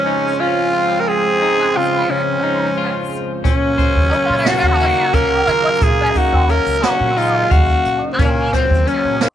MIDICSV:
0, 0, Header, 1, 7, 480
1, 0, Start_track
1, 0, Tempo, 678733
1, 759, Time_signature, 7, 3, 24, 8
1, 6566, End_track
2, 0, Start_track
2, 0, Title_t, "Tenor saxophone"
2, 0, Program_c, 0, 66
2, 0, Note_on_c, 0, 61, 85
2, 285, Note_on_c, 0, 65, 90
2, 296, Note_off_c, 0, 61, 0
2, 707, Note_on_c, 0, 70, 72
2, 718, Note_off_c, 0, 65, 0
2, 763, Note_on_c, 0, 68, 105
2, 774, Note_off_c, 0, 70, 0
2, 1249, Note_on_c, 0, 65, 91
2, 1260, Note_off_c, 0, 68, 0
2, 1487, Note_on_c, 0, 61, 81
2, 1498, Note_off_c, 0, 65, 0
2, 2201, Note_off_c, 0, 61, 0
2, 2440, Note_on_c, 0, 61, 91
2, 3160, Note_on_c, 0, 66, 98
2, 3171, Note_off_c, 0, 61, 0
2, 3637, Note_on_c, 0, 70, 111
2, 3648, Note_off_c, 0, 66, 0
2, 4124, Note_on_c, 0, 68, 100
2, 4135, Note_off_c, 0, 70, 0
2, 4368, Note_on_c, 0, 66, 97
2, 4379, Note_off_c, 0, 68, 0
2, 4599, Note_on_c, 0, 70, 97
2, 4610, Note_off_c, 0, 66, 0
2, 4836, Note_on_c, 0, 66, 92
2, 4847, Note_off_c, 0, 70, 0
2, 5077, Note_on_c, 0, 65, 98
2, 5088, Note_off_c, 0, 66, 0
2, 5314, Note_on_c, 0, 66, 92
2, 5325, Note_off_c, 0, 65, 0
2, 5676, Note_off_c, 0, 66, 0
2, 5747, Note_on_c, 0, 60, 69
2, 5802, Note_on_c, 0, 58, 84
2, 5812, Note_off_c, 0, 60, 0
2, 6040, Note_on_c, 0, 60, 85
2, 6050, Note_off_c, 0, 58, 0
2, 6283, Note_on_c, 0, 61, 80
2, 6294, Note_off_c, 0, 60, 0
2, 6521, Note_on_c, 0, 58, 83
2, 6532, Note_off_c, 0, 61, 0
2, 6566, Note_off_c, 0, 58, 0
2, 6566, End_track
3, 0, Start_track
3, 0, Title_t, "Clean electric guitar"
3, 0, Program_c, 1, 27
3, 43, Note_on_c, 1, 63, 66
3, 233, Note_off_c, 1, 63, 0
3, 281, Note_on_c, 1, 61, 76
3, 472, Note_off_c, 1, 61, 0
3, 519, Note_on_c, 1, 65, 71
3, 902, Note_off_c, 1, 65, 0
3, 1004, Note_on_c, 1, 63, 74
3, 1193, Note_off_c, 1, 63, 0
3, 1246, Note_on_c, 1, 49, 68
3, 1434, Note_off_c, 1, 49, 0
3, 1480, Note_on_c, 1, 49, 79
3, 1670, Note_off_c, 1, 49, 0
3, 1721, Note_on_c, 1, 63, 69
3, 1911, Note_off_c, 1, 63, 0
3, 1963, Note_on_c, 1, 65, 75
3, 2344, Note_off_c, 1, 65, 0
3, 2433, Note_on_c, 1, 61, 81
3, 2626, Note_off_c, 1, 61, 0
3, 2673, Note_on_c, 1, 72, 74
3, 2866, Note_off_c, 1, 72, 0
3, 2913, Note_on_c, 1, 61, 73
3, 3106, Note_off_c, 1, 61, 0
3, 3153, Note_on_c, 1, 61, 83
3, 3346, Note_off_c, 1, 61, 0
3, 3392, Note_on_c, 1, 63, 72
3, 3586, Note_off_c, 1, 63, 0
3, 3630, Note_on_c, 1, 61, 83
3, 3824, Note_off_c, 1, 61, 0
3, 3867, Note_on_c, 1, 65, 73
3, 4254, Note_off_c, 1, 65, 0
3, 4350, Note_on_c, 1, 63, 70
3, 4544, Note_off_c, 1, 63, 0
3, 4593, Note_on_c, 1, 61, 68
3, 4786, Note_off_c, 1, 61, 0
3, 4828, Note_on_c, 1, 61, 88
3, 5024, Note_off_c, 1, 61, 0
3, 5067, Note_on_c, 1, 63, 73
3, 5263, Note_off_c, 1, 63, 0
3, 5306, Note_on_c, 1, 77, 79
3, 5694, Note_off_c, 1, 77, 0
3, 5789, Note_on_c, 1, 61, 90
3, 5985, Note_off_c, 1, 61, 0
3, 6032, Note_on_c, 1, 60, 78
3, 6227, Note_off_c, 1, 60, 0
3, 6270, Note_on_c, 1, 61, 71
3, 6466, Note_off_c, 1, 61, 0
3, 6512, Note_on_c, 1, 61, 85
3, 6566, Note_off_c, 1, 61, 0
3, 6566, End_track
4, 0, Start_track
4, 0, Title_t, "Trombone"
4, 0, Program_c, 2, 57
4, 0, Note_on_c, 2, 61, 114
4, 517, Note_on_c, 2, 60, 104
4, 528, Note_off_c, 2, 61, 0
4, 2196, Note_off_c, 2, 60, 0
4, 2427, Note_on_c, 2, 58, 115
4, 5043, Note_off_c, 2, 58, 0
4, 5071, Note_on_c, 2, 56, 98
4, 5576, Note_off_c, 2, 56, 0
4, 5788, Note_on_c, 2, 54, 94
4, 6566, Note_off_c, 2, 54, 0
4, 6566, End_track
5, 0, Start_track
5, 0, Title_t, "Analog synth pad"
5, 0, Program_c, 3, 89
5, 0, Note_on_c, 3, 49, 82
5, 0, Note_on_c, 3, 53, 71
5, 0, Note_on_c, 3, 56, 68
5, 0, Note_on_c, 3, 72, 84
5, 2408, Note_off_c, 3, 49, 0
5, 2409, Note_off_c, 3, 53, 0
5, 2410, Note_off_c, 3, 56, 0
5, 2412, Note_off_c, 3, 72, 0
5, 2438, Note_on_c, 3, 49, 69
5, 2438, Note_on_c, 3, 54, 61
5, 2439, Note_on_c, 3, 58, 62
5, 2444, Note_on_c, 3, 61, 69
5, 5770, Note_off_c, 3, 49, 0
5, 5770, Note_off_c, 3, 54, 0
5, 5771, Note_off_c, 3, 58, 0
5, 5773, Note_off_c, 3, 61, 0
5, 5792, Note_on_c, 3, 49, 68
5, 5796, Note_on_c, 3, 54, 63
5, 5799, Note_on_c, 3, 58, 64
5, 6566, Note_off_c, 3, 49, 0
5, 6566, Note_off_c, 3, 54, 0
5, 6566, Note_off_c, 3, 58, 0
5, 6566, End_track
6, 0, Start_track
6, 0, Title_t, "Upright bass"
6, 0, Program_c, 4, 32
6, 2435, Note_on_c, 4, 46, 90
6, 2722, Note_off_c, 4, 46, 0
6, 2797, Note_on_c, 4, 39, 93
6, 2892, Note_off_c, 4, 39, 0
6, 3038, Note_on_c, 4, 46, 83
6, 3228, Note_off_c, 4, 46, 0
6, 3272, Note_on_c, 4, 39, 84
6, 3465, Note_off_c, 4, 39, 0
6, 3632, Note_on_c, 4, 37, 79
6, 3825, Note_off_c, 4, 37, 0
6, 3875, Note_on_c, 4, 51, 80
6, 3971, Note_off_c, 4, 51, 0
6, 4111, Note_on_c, 4, 46, 97
6, 4304, Note_off_c, 4, 46, 0
6, 4473, Note_on_c, 4, 39, 93
6, 4665, Note_off_c, 4, 39, 0
6, 4710, Note_on_c, 4, 37, 84
6, 4808, Note_off_c, 4, 37, 0
6, 4953, Note_on_c, 4, 46, 91
6, 5241, Note_off_c, 4, 46, 0
6, 5313, Note_on_c, 4, 39, 100
6, 5506, Note_off_c, 4, 39, 0
6, 5556, Note_on_c, 4, 46, 85
6, 5652, Note_off_c, 4, 46, 0
6, 5794, Note_on_c, 4, 46, 95
6, 6082, Note_off_c, 4, 46, 0
6, 6151, Note_on_c, 4, 39, 102
6, 6249, Note_off_c, 4, 39, 0
6, 6393, Note_on_c, 4, 46, 90
6, 6566, Note_off_c, 4, 46, 0
6, 6566, End_track
7, 0, Start_track
7, 0, Title_t, "Drums"
7, 2437, Note_on_c, 9, 36, 95
7, 2438, Note_on_c, 9, 42, 76
7, 2508, Note_off_c, 9, 36, 0
7, 2509, Note_off_c, 9, 42, 0
7, 2677, Note_on_c, 9, 36, 76
7, 2678, Note_on_c, 9, 42, 59
7, 2748, Note_off_c, 9, 36, 0
7, 2748, Note_off_c, 9, 42, 0
7, 2918, Note_on_c, 9, 42, 57
7, 2989, Note_off_c, 9, 42, 0
7, 3154, Note_on_c, 9, 38, 103
7, 3154, Note_on_c, 9, 42, 76
7, 3225, Note_off_c, 9, 38, 0
7, 3225, Note_off_c, 9, 42, 0
7, 3393, Note_on_c, 9, 42, 58
7, 3464, Note_off_c, 9, 42, 0
7, 3631, Note_on_c, 9, 42, 81
7, 3633, Note_on_c, 9, 36, 105
7, 3702, Note_off_c, 9, 42, 0
7, 3704, Note_off_c, 9, 36, 0
7, 3872, Note_on_c, 9, 42, 65
7, 3942, Note_off_c, 9, 42, 0
7, 4110, Note_on_c, 9, 42, 86
7, 4113, Note_on_c, 9, 36, 105
7, 4181, Note_off_c, 9, 42, 0
7, 4183, Note_off_c, 9, 36, 0
7, 4351, Note_on_c, 9, 42, 65
7, 4353, Note_on_c, 9, 36, 74
7, 4422, Note_off_c, 9, 42, 0
7, 4423, Note_off_c, 9, 36, 0
7, 4591, Note_on_c, 9, 42, 56
7, 4661, Note_off_c, 9, 42, 0
7, 4833, Note_on_c, 9, 38, 96
7, 4833, Note_on_c, 9, 42, 78
7, 4904, Note_off_c, 9, 38, 0
7, 4904, Note_off_c, 9, 42, 0
7, 5072, Note_on_c, 9, 42, 58
7, 5143, Note_off_c, 9, 42, 0
7, 5310, Note_on_c, 9, 42, 79
7, 5313, Note_on_c, 9, 36, 108
7, 5381, Note_off_c, 9, 42, 0
7, 5383, Note_off_c, 9, 36, 0
7, 5552, Note_on_c, 9, 42, 57
7, 5623, Note_off_c, 9, 42, 0
7, 5790, Note_on_c, 9, 42, 77
7, 5793, Note_on_c, 9, 36, 110
7, 5861, Note_off_c, 9, 42, 0
7, 5864, Note_off_c, 9, 36, 0
7, 6032, Note_on_c, 9, 38, 34
7, 6032, Note_on_c, 9, 42, 58
7, 6034, Note_on_c, 9, 36, 71
7, 6103, Note_off_c, 9, 38, 0
7, 6103, Note_off_c, 9, 42, 0
7, 6105, Note_off_c, 9, 36, 0
7, 6274, Note_on_c, 9, 42, 55
7, 6345, Note_off_c, 9, 42, 0
7, 6512, Note_on_c, 9, 38, 99
7, 6512, Note_on_c, 9, 42, 70
7, 6566, Note_off_c, 9, 38, 0
7, 6566, Note_off_c, 9, 42, 0
7, 6566, End_track
0, 0, End_of_file